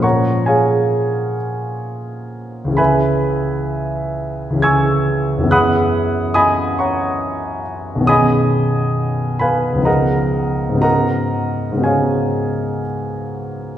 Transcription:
X:1
M:3/4
L:1/8
Q:1/4=66
K:C#mix
V:1 name="Grand piano"
[cfac'] [Gceg]2 z3 | [B=egb]4 [gc'=e'g']2 | [fbd'f']2 [dgbd'] [cfac']2 z | [dgbd']3 [Begb] [Adfa]2 |
[Adfa]2 [Gceg]2 z2 |]
V:2 name="Grand piano"
[A,,E,CEA]6 | [C,,=E,CG]4 [C,,E,CG]2 | [F,,=E,B,CG]6 | [B,,,D,B,CG]4 [C,,E,B,DG]2 |
[G,,C,B,DF]2 [G,,C,B,DF]4 |]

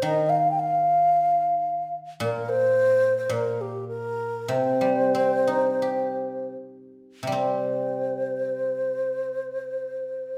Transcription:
X:1
M:4/4
L:1/16
Q:1/4=99
K:none
V:1 name="Xiao"
_e2 f3/2 g/2 f8- f2 z2 | _B2 c4- c c B2 G2 B4 | c12 z4 | c16 |]
V:2 name="Guzheng" clef=bass
_E,12 z4 | _B,,8 B,,8 | C,2 G,2 C2 _E2 G8 | [C,G,C]16 |]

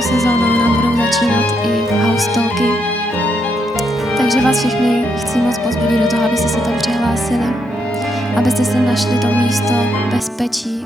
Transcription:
X:1
M:4/4
L:1/8
Q:1/4=95
K:Ab
V:1 name="Violin"
c'3 b a e g a | c' a b a f g a f | e6- e z | f2 e2 a2 a c' |]
V:2 name="Violin"
c2 B d c2 B2 | A2 c2 B2 A2 | G2 B3 A G D | E A E A E A E A |]
V:3 name="Viola" clef=bass
G, G, G, G, A, A, A, A, | A, A, A, A, A, A, A, A, | G, G, G, G, G, G, G, G, | A, C A, C A, C A, C |]
V:4 name="Cello" clef=bass
E,,2 E,,2 A,,2 A,,2 | F,,2 F,,2 D,,2 D,,2 | E,,2 E,,2 E,,2 E,,2 | A,,8 |]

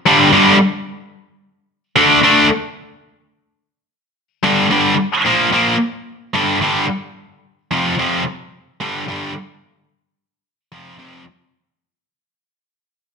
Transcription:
X:1
M:4/4
L:1/8
Q:1/4=110
K:Gm
V:1 name="Distorted electric guitar" clef=bass
[G,,D,G,] [G,,D,G,] z4 z [D,A,D] | [D,A,D] z6 z | [G,,D,G,] [G,,D,G,] z [B,,F,B,] [B,,F,B,] z2 [G,,D,G,] | [G,,D,G,] z3 [F,,C,F,] [F,,C,F,] z2 |
[G,,D,G,] [G,,D,G,] z4 z [F,,C,F,] | [F,,C,F,] z6 z |]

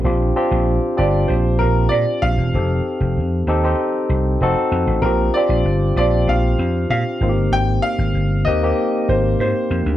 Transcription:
X:1
M:4/4
L:1/16
Q:1/4=96
K:Bb
V:1 name="Grand piano"
z6 d2 c2 B2 d2 f2- | f6 z8 z2 | B2 d4 d2 f4 f4 | g2 f4 e4 c2 c3 z |]
V:2 name="Tine electric piano"
[CDFG]2 [CDFG]4 [CDFG]8 z2 | [CEGA]6 [CEGA] [CEGc]4- [CEGc] [CE_GA]4 | [CDFG]2 [CDFG]4 [CDFG]8 [B,CEFG]2- | [B,CEFG]6 [B,CEG] [B,CEG]8 z |]
V:3 name="Slap bass" clef=bass
B,,,2 z B,,,2 z G,,,2 B,,,2 B,,,2 B,, z B,,, =E,,, | F,,,2 z F,,, F,,2 E,,2 z2 C,,2 F,,, z F,, A,,, | B,,,2 z B,,, G,,,2 B,,,2 B,,,2 F,,2 B,, z _A,,, G,,, | _A,,,2 z A,,, G,,,2 E,,2 z2 A,,,2 _A,, z F,, D,, |]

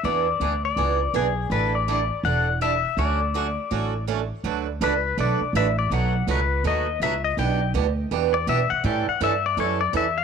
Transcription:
X:1
M:4/4
L:1/16
Q:"Swing" 1/4=164
K:D
V:1 name="Pedal steel guitar"
d6 d6 ^G4 | B2 d6 f4 e4 | d12 z4 | z4 B4 d4 e2 d2 |
f4 B4 ^d4 e2 d2 | g4 z6 d2 e2 f2 | g2 f2 e2 d2 c2 d2 e2 =f2 |]
V:2 name="Steel-string acoustic guitar"
[E,B,D^G]2 z2 [E,B,DG] z3 [E,B,DG]2 z2 [E,B,DG] z3 | [D,G,DEA]2 z2 [D,G,DEA] z3 [D,G,DEA]2 z2 [D,G,DEA] z3 | [D,F,A,CF]2 z2 [D,F,A,CF] z3 [D,F,A,CF]2 z2 [D,F,A,CF] z3 | [D,F,A,DFB]2 z2 [D,F,A,DFB] z3 [D,F,A,DFB]2 z2 [D,F,A,DFB] z3 |
[B,,F,A,^DF]2 z2 [B,,F,A,DF] z3 [B,,F,A,DF]2 z2 [B,,F,A,DF] z3 | [B,,E,B,DG]2 z2 [B,,E,B,DG] z3 [B,,E,B,DG]2 z2 [B,,E,B,DG] z3 | [E,G,CEA]2 z2 [E,G,CEA] z3 [E,G,CEA]2 z2 [E,G,CEA] z3 |]
V:3 name="Upright bass" clef=bass
E,,4 D,,4 C,,4 B,,,4 | A,,,8 E,,,8 | D,,8 A,,,8 | D,,4 C,,4 B,,,2 z2 A,,,4 |
B,,,4 C,,4 ^D,,4 C,,4 | B,,,4 D,,4 E,,4 B,,2 z2 | A,,2 z2 G,,4 F,,4 E,,4 |]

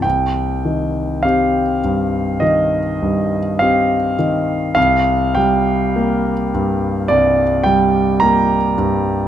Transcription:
X:1
M:4/4
L:1/8
Q:1/4=52
K:Cm
V:1 name="Grand piano"
g2 f2 e2 f2 | f g3 d g b2 |]
V:2 name="Grand piano" clef=bass
C,, E, [CG] G,, E, G,, [CG] E, | C,, G, [B,G] G,, C,, G, [B,G] G,, |]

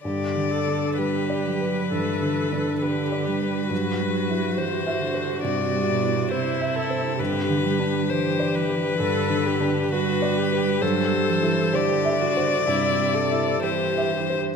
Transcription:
X:1
M:4/4
L:1/8
Q:1/4=66
K:Clyd
V:1 name="Violin"
d2 B4 B2- | B2 c2 d2 c A | B2 c B3 B2 | c2 d4 c2 |]
V:2 name="Grand piano"
(3G,, D, D (3B d B (3G,, D, D (3B d B | (3G,, G, E (3c e c (3G,, G, E (3c e c | (3G,, D, D (3B d B (3G,, D, D (3B d B | (3G,, G, E (3c e c (3G,, G, E (3c e c |]
V:3 name="Viola"
G A G2 A2 G2 | F6 E2 | G2 G2 A G F G | A2 G F E A G2 |]
V:4 name="Cello" clef=bass
D,2 G, F, E,2 D, G, | F,2 E, D, C, B,, C,2 | D, G, E,2 D,2 G,2 | F, E, D,2 C,2 E,2 |]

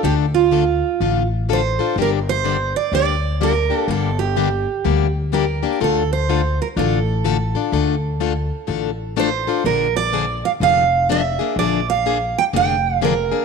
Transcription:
X:1
M:4/4
L:1/8
Q:"Swing" 1/4=125
K:Dm
V:1 name="Steel-string acoustic guitar"
G F4 z c2 | B c2 d d2 B2 | A G4 z B2 | A c2 B A4- |
A6 c2 | B d2 f f2 e2 | d f2 g g2 B2 |]
V:2 name="Steel-string acoustic guitar"
[D,A,DFA] z [D,A,DFA] z [D,A,DFA] z [D,A,DFA] [DFA] | [D,G,B,DG] z [D,G,B,DG] z [D,G,B,DG] z [D,G,B,DG] [B,DG] | [D,G,B,DG] z [D,G,B,DG] z [D,G,B,DG] z [D,G,B,DG] [B,DG] | [D,A,DFA] z [D,A,DFA] z [D,A,DFA] z [D,A,DFA] [DFA] |
[D,A,DFA] z [D,A,DFA] z [D,A,DFA] z [D,A,DFA] [DFA] | [D,F,B,D_A] z [D,F,B,DA] z [D,F,B,DA] z [D,F,B,DA] [B,DA] | [D,F,B,D_A] z [D,F,B,DA] z [D,F,B,DA] z [D,F,B,DA] [B,DA] |]
V:3 name="Upright bass" clef=bass
D,,4 A,,,4 | G,,,4 D,,4 | G,,,4 D,,4 | D,,4 A,,,4 |
D,,4 A,,,4 | B,,,4 F,,,4 | B,,,4 F,,,4 |]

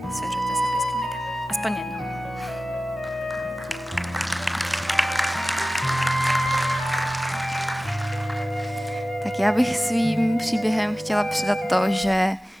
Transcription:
X:1
M:4/4
L:1/16
Q:1/4=60
K:C#dor
V:1 name="Flute"
b4 a2 g2 f2 e2 d4 | [K:Ablyd] z4 g2 b2 c'4 =a2 g2 | f12 g2 f2 |]
V:2 name="Harp"
[B,,,Dd] c d c d c G, E B,,, c d c d c G, E | [K:Ablyd] F,, c d c e c =A, G C, c d c e c A, G | A,, _c d c e c A, A E, c d c e c A, A |]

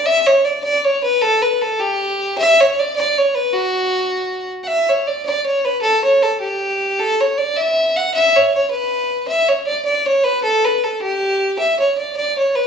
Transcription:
X:1
M:6/8
L:1/16
Q:3/8=104
K:D
V:1 name="Fiddle"
e2 c2 d2 d3/2 d/2 c2 B2 | A2 B2 A2 G6 | e2 c2 d2 d2 c2 B2 | F8- F2 z3/2 f/2 |
e2 c2 d2 d2 c2 B2 | A2 c2 A2 G6 | A2 c2 d2 e4 f2 | e2 c2 c2 B6 |
e2 c2 d2 d2 c2 B2 | A2 B2 A2 G6 | e2 c2 d2 d2 c2 B2 |]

